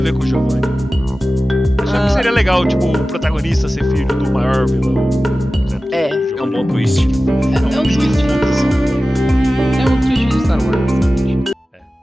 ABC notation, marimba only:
X:1
M:4/4
L:1/16
Q:1/4=104
K:Cdor
V:1 name="Marimba"
z C B,4 z2 G z G z D G, C G | z C A,4 z2 G z G z D G, C G | z C A,4 z2 G z G z D G, C G | C3 C2 C2 E2 F z C F3 G |
C3 C2 C2 E2 F z C F3 G |]